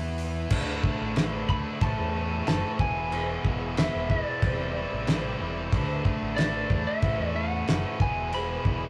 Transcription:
Already playing: E2 E3 B3 E4
0.18 open hi-hat
0.49 D2 D3 A3 D4 E4 A4 E5, kick, crash
0.84 D3 A3 D4 E4, kick
1.01 A1
1.16 D3 A3 D4 E4, snare, crash
1.49 D2 D3 A3 D4 E4 B5, kick
1.80 A1 A2 E3 A3 C#4 E4 A4 E5 A5, kick, crash
1.84 E4
1.99 E2
2.15 A2 E3 A3 C#4 E4
2.47 F#1 A2 E3 A3 C#4 E4 A5, snare, crash
2.79 E1 E2 B2 E3 G#3 B3 E4 G#4 E5 G#5, kick
3.12 E2 B2 E3 G#3 B3 E4, crash
3.44 E1 E2 B2 E3 G#3 B3 E4, kick
3.77 E2 B2 E3 G#3 B3 E4 E5, snare, crash
3.94 E1
4.09 E2 B2 E3 G#3 B3 E4 D5, kick
4.42 E1 C3 E3 G3 C4 E4 G4 D5, kick, crash
4.75 C3 E3 G3 C4 E4
4.92 A1
5.07 C3 E3 G3 C4 E4, snare, crash
5.38 E1 C3 E3 G3 C4 E4
5.72 D2 D3 A3 D4 E4 A4 E5, kick, crash
6.05 D3 A3 D4 E4, kick
6.22 A1
6.36 D3 A3 D4 E4 D5, snare, crash
6.69 E2 D3 A3 D4 E4, kick
6.87 E5
7.02 A1 A2 E3 A3 C#4 E4 A4 E5, kick, crash
7.20 E2
7.35 A2 E3 A3 C#4 E4 F#5
7.68 F#1 A2 E3 A3 C#4 E4, snare, crash
7.99 E1 E2 B2 E3 G#3 B3 E4 G#4 E5 G#5, kick
8.32 E2 B2 E3 G#3 B3 E4 B5, crash
8.64 E1 E2 B2 E3 G#3 B3 E4, kick

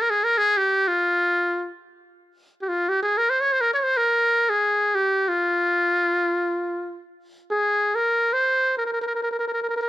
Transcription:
0.01 A#4
0.10 G#4
0.24 A#4
0.38 G#4
0.57 G4
0.88 F4
2.62 G4
2.68 F4
2.89 G4
3.03 G#4
3.18 A#4
3.30 C5
3.41 C#5
3.53 C5
3.61 A#4
3.74 C#5
3.80 C5 C#5
3.97 A#4
4.50 G#4
4.95 G4
5.29 F4
7.51 G#4
7.95 A#4
8.33 C5
8.77 A#4
8.86 A#4
8.93 A#4
9.01 A#4
9.07 A#4
9.15 A#4
9.23 A#4
9.31 A#4
9.39 A#4
9.48 A#4
9.53 A#4
9.62 A#4
9.69 A#4
9.76 A#4
9.81 A#4

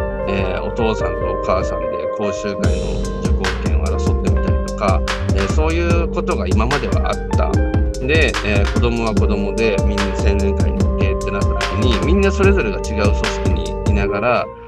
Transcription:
Already playing: G3 G4 A#4 C5 A5
0.00 G1 D5
0.19 C5
0.29 A#1
0.39 G1 A#4
0.80 G1 A#4
0.95 D#4 G4
1.00 G1 G#4 C5 D5 D#5 C6
1.06 C5
1.21 G1 C5
1.52 D2
1.61 G1 D5
1.82 C5
2.03 C5
2.23 D#5
2.58 G3 G4
2.64 G1 A4, kick, closed hi-hat, crash, impact
2.69 A#4
3.05 closed hi-hat
3.25 A#1, kick, closed hi-hat
3.45 clap, closed hi-hat
3.66 D2, kick, closed hi-hat
3.83 G3 G4 A4, closed hi-hat
3.89 A#4
4.07 G1, kick, closed hi-hat
4.22 G3 G4
4.27 G1 C5, kick, closed hi-hat
4.32 D5
4.47 G1, kick
4.68 closed hi-hat
4.88 G1, kick, closed hi-hat
5.09 clap, closed hi-hat
5.19 G2
5.26 G1 G3 G4 C5, kick, closed hi-hat
5.31 D5
5.39 clap
5.49 D2, kick, closed hi-hat
5.70 closed hi-hat
5.85 G3 G4
5.90 G1 A4, kick, closed hi-hat
5.96 A#4
6.31 D2, closed hi-hat
6.51 G1, kick, closed hi-hat
6.72 clap, closed hi-hat
6.82 A#1
6.92 G1, kick, closed hi-hat
7.13 closed hi-hat
7.33 G1, kick, closed hi-hat
7.48 D#4 G4
7.54 G1 G#4, kick, closed hi-hat
7.59 C5
7.74 G1, kick
7.94 closed hi-hat
8.04 D2
8.15 G1, kick, closed hi-hat
8.22 closed hi-hat
8.28 closed hi-hat
8.35 clap, closed hi-hat
8.45 D2
8.56 G1, kick, closed hi-hat
8.66 clap
8.76 G1, kick, closed hi-hat
8.96 closed hi-hat
9.07 closed hi-hat
9.12 G3 G4
9.17 G1 G4 A4 D5 A5, kick, closed hi-hat
9.22 A#4
9.58 closed hi-hat
9.78 A#1, kick, closed hi-hat
9.99 clap, closed hi-hat
10.19 D2, kick, closed hi-hat
10.37 G3 G4 A4, closed hi-hat
10.42 A#4
10.60 G1, kick, closed hi-hat
10.75 G3 G4
10.80 G1 C5 D5 C6, kick, closed hi-hat
10.85 D5
11.01 G1, kick
11.21 closed hi-hat
11.41 G1, kick, closed hi-hat
11.62 clap, closed hi-hat
11.72 G2
11.79 G1 G3 G4 C5, kick, closed hi-hat
11.85 D5
11.92 clap
12.03 D2, kick, closed hi-hat
12.23 closed hi-hat
12.38 G3 G4
12.43 G1 A4 D5 A5, kick, closed hi-hat
12.49 A#4
12.84 D2, closed hi-hat
13.05 G1, kick, closed hi-hat
13.25 clap, closed hi-hat
13.35 A#1
13.45 G1, kick, closed hi-hat
13.66 closed hi-hat
13.86 G1, kick, closed hi-hat
14.01 D#4 G4
14.07 G#4 C5 D#5 C6
14.12 C5

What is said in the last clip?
えーお父さんとお母さんで講習会の受講権を争ってみたりとか、えーそういうことが今まではあった。で、えー子供は子供でみんな青年会にいてってなった時にみんなそれぞれが違う組織にいながら